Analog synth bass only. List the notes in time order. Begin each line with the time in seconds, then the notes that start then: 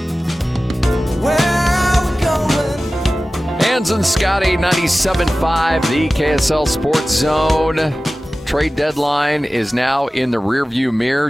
0.83 G1
1.26 A1
1.54 F1
1.82 A1
1.94 G1
2.22 A1
2.65 C2
2.78 D2
2.93 C2
3.06 D2
3.33 D2
3.89 F2
4.17 C2
4.44 D2
4.87 F2
5.00 F1
5.15 G1
5.28 A1
5.70 C2
5.98 G1
6.25 A1
6.38 G1
6.66 A1
7.09 C2
7.22 F1
7.37 G1
7.50 A1
7.78 A1
8.33 A1
8.61 C2
8.89 G1
9.31 A1
9.44 F1
9.59 G1